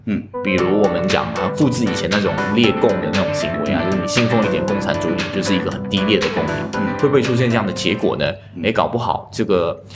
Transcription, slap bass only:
0.58 0.78 E1 loud
0.97 1.07 E1 medium
1.23 1.32 A1 medium
1.48 1.58 G1 medium
1.61 1.81 E1 medium
2.25 2.35 G1 medium
2.37 2.48 C2 medium
2.51 2.60 C#2 medium
2.63 2.74 D2 loud
3.02 3.12 D2 medium
3.14 muted slap bass stroke soft
3.28 3.37 D3 loud
3.54 3.63 D2 medium
3.66 3.86 E2 loud
4.30 4.40 D2 medium
4.43 4.53 C2 medium
4.56 4.66 B1 medium
4.68 4.88 C2 loud
5.08 5.17 C2 medium
5.33 5.42 E2 medium
5.59 5.68 D2 medium
5.71 5.91 C2 medium
6.36 6.45 D2 medium
6.48 6.58 G1 medium
6.61 6.70 G#1 medium
6.74 6.84 A1 loud
7.13 7.22 A1 medium
7.25 muted slap bass stroke soft
7.39 7.48 A2 medium
7.64 7.73 A1 medium
7.76 7.96 B1 medium
8.40 8.50 A1 medium
8.53 8.63 G1 medium
8.67 8.75 G#1 medium

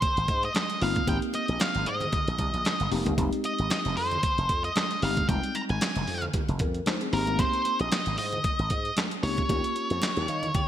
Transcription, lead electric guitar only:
0.00 0.44 C5 medium
0.45 0.83 D#5 medium
0.82 1.08 F5 medium
1.09 1.16 G5 medium
1.35 1.62 D#5 medium
1.61 1.88 F5 loud
1.87 2.88 D#5 medium
3.46 3.70 D#5 medium
3.71 3.97 D#5 medium
3.97 4.64 C5 medium
4.65 5.03 D#5 medium
5.03 5.29 F5 loud
5.29 5.56 G5 loud
5.55 5.60 A#5 loud
5.70 6.22 G#5 medium
7.13 7.40 A#4 medium
7.39 7.80 C5 medium
7.81 8.17 D#5 loud
8.18 8.93 D#5 medium
9.23 10.68 C#5 loud

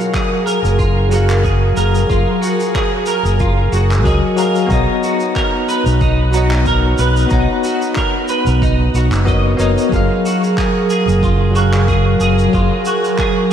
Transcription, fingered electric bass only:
0.65 1.70 F#1 medium
1.77 2.01 F#1 medium
2.10 2.22 F#1 medium
3.25 3.66 F#1 medium
3.73 4.05 F#1 medium
4.05 4.18 C#2 loud
4.71 4.83 B1 medium
5.86 6.92 B1 medium
6.99 7.23 B1 medium
7.31 7.44 B1 medium
8.47 8.87 B1 medium
8.94 9.07 B1 medium
9.12 9.52 F#1 medium
9.59 9.72 F#1 medium
9.93 10.05 F#1 medium
11.08 12.14 F#1 medium
12.20 12.44 F#1 medium
12.54 12.66 F#1 medium

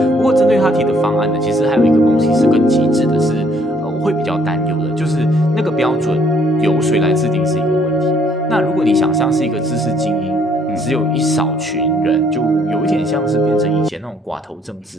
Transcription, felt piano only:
0.00 0.44 G#3 medium
0.00 1.41 A#3 soft
0.00 2.33 C4 medium
0.00 1.44 D#4 medium
0.00 1.46 F4 medium
1.77 4.15 A#3 medium
1.81 2.39 D#4 soft
2.35 4.15 C4 medium
2.40 4.17 D#4 medium
2.45 4.20 F4 soft

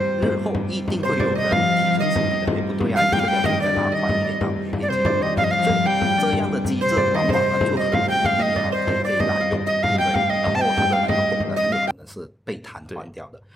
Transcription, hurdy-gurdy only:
0.00 0.53 C3 medium
0.00 0.54 G3 medium
0.53 4.41 C3 medium
0.53 4.40 G3 medium
4.40 8.25 C3 medium
4.40 8.25 G3 medium
8.25 11.91 C3 medium
8.25 11.91 G3 medium

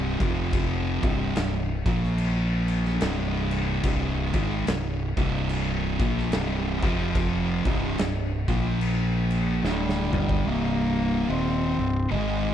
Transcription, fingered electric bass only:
0.00 0.17 C1 medium
0.20 0.99 F1 loud
1.03 1.34 C1 loud
1.36 1.83 C1 medium
1.85 2.97 A#1 loud
3.02 3.81 C1 loud
3.84 4.31 C1 loud
4.34 4.65 G#1 medium
4.67 5.14 C1 medium
5.17 5.96 C1 loud
5.99 6.30 A#1 loud
6.33 6.80 C1 medium
6.82 7.61 F1 loud
7.65 7.96 C1 loud
7.99 8.45 C1 medium
8.48 9.59 A#1 medium
9.64 10.10 D1 loud
10.13 10.44 G1 medium
10.47 11.25 C1 loud
11.29 11.75 D#1 medium
11.79 12.09 C1 medium
12.11 12.53 G#1 loud

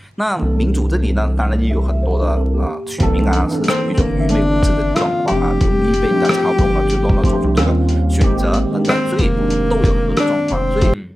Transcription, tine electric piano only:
0.36 2.62 E3 medium
0.36 1.67 A#3 medium
0.41 1.68 C4 medium
0.41 1.69 D4 soft
0.45 1.70 A4 medium
1.70 2.01 G4 soft
1.70 2.01 E5 medium
2.03 2.20 E4 soft
2.03 2.19 C5 medium
2.21 2.35 D4 soft
2.21 2.35 A#4 medium
2.36 2.53 C4 soft
2.36 2.52 A4 medium
2.54 2.85 A#3 soft
2.54 2.84 G4 medium
2.98 3.46 E3 loud
2.98 3.47 A#3 loud
2.98 3.47 C4 medium
2.98 3.48 D4 loud
3.03 3.48 A4 loud
3.49 4.11 E3 medium
3.49 4.11 A#3 medium
3.49 4.12 C4 medium
3.49 4.12 D4 medium
3.54 4.13 A4 medium
4.15 5.28 D3 medium
4.15 5.29 A#3 medium
4.15 5.28 C4 medium
4.15 5.30 D4 medium
4.20 5.31 E5 medium
5.27 6.05 F3 medium
5.27 6.06 A3 medium
5.27 6.06 C4 medium
5.31 6.07 D4 medium
5.31 6.07 G4 medium
6.10 7.17 F3 medium
6.10 7.17 A3 medium
6.10 7.18 C4 medium
6.10 7.18 D4 medium
6.14 7.19 F4 medium
7.22 7.56 F3 medium
7.22 7.56 A3 medium
7.22 7.56 C4 medium
7.22 7.57 D4 medium
7.22 7.55 C6 medium
7.27 7.58 G4 medium
7.55 8.17 D#3 medium
7.55 8.18 G3 medium
7.55 8.18 C4 medium
7.55 8.19 C#4 medium
7.55 7.87 F5 medium
7.59 8.19 F4 medium
7.90 8.20 F5 medium
8.19 8.67 D#3 loud
8.19 8.68 G#3 medium
8.19 8.69 A#3 loud
8.23 8.69 C4 medium
8.23 8.70 G4 loud
8.71 9.32 D#3 medium
8.71 9.33 G#3 medium
8.71 9.33 A#3 medium
8.71 9.34 C4 medium
8.76 9.34 D4 medium
9.36 10.58 D#3 medium
9.36 10.59 G#3 medium
9.36 10.59 A#3 medium
9.36 10.60 C4 medium
9.41 10.60 D4 medium
10.81 10.94 F3 medium
10.81 10.94 A3 medium
10.81 10.94 A#3 medium
10.81 10.94 C4 medium
10.86 10.94 G4 loud

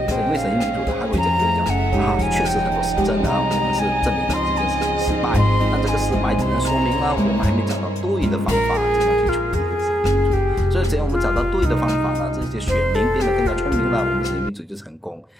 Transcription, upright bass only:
0.08 1.10 A#1 loud
1.14 1.63 F2 medium
1.66 2.19 F#1 loud
2.19 3.20 F1 loud
3.24 4.29 C2 medium
4.29 5.30 C#2 loud
5.34 6.38 G#1 loud
6.38 7.39 C2 loud
7.43 8.44 G2 medium
8.48 9.49 A#1 medium
9.53 10.02 F2 loud
10.04 10.53 F#1 medium
10.57 11.59 F1 medium
11.62 12.63 C2 loud
12.68 13.68 F1 medium
13.72 14.49 C2 loud

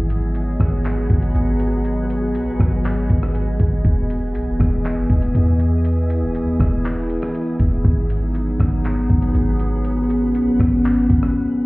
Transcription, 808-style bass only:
0.00 0.57 G#1 loud
0.60 1.08 G#1 loud
1.10 1.34 G#1 loud
1.35 2.36 G#1 loud
2.35 2.49 B1 loud
2.47 2.59 G#1 loud
2.60 3.08 G#1 loud
3.10 3.58 G#1 loud
3.60 3.84 G#1 loud
3.85 4.36 E1 loud
4.35 4.49 B1 loud
4.47 4.59 E1 loud
4.60 4.99 E1 loud
4.97 5.09 G#1 loud
5.10 5.34 E1 loud
5.35 6.24 E2 loud
6.22 6.42 D#1 loud
6.41 6.59 E2 loud
6.60 7.20 E1 loud
7.60 7.84 E1 loud
7.85 8.57 G#1 loud
8.60 9.08 G#1 loud
9.10 9.34 G#1 loud
9.35 10.36 G#1 loud
10.35 10.49 B1 medium
10.47 10.59 G#1 loud
10.60 11.08 G#1 loud
11.10 11.34 G#1 loud

